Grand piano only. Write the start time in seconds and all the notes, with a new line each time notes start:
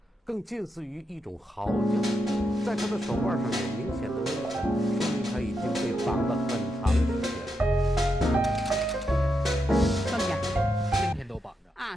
1.66 A#2 F3 G#3 C#4
2.26 G#3 A#3 C#4
3.11 C3 A#3
3.18 C#4
3.22 E4
3.88 C4 E4
4.09 G4
4.17 A#4
4.26 C5
4.36 C#5
4.45 E5
4.54 G5
4.63 A#2 F3 G#3 C#4
5.57 F3 F5
5.63 C4 C#5
5.75 C5
5.84 A#4
5.94 G#4
6.02 F4
6.06 C3 A#3
6.14 C#4 E4
6.85 A#3 C4
7.09 A#4
7.23 C5
7.60 G#4 D#5
7.97 F5
8.21 C3 F3 A#3 D#4
8.34 D#5 G5
8.70 D#5
8.94 C5
9.08 E4 C#5
9.45 B4
9.69 E3 G#3 A#3 C#4 E4 A#4
10.05 C5
10.18 C#5
10.56 C5 F5
10.92 G5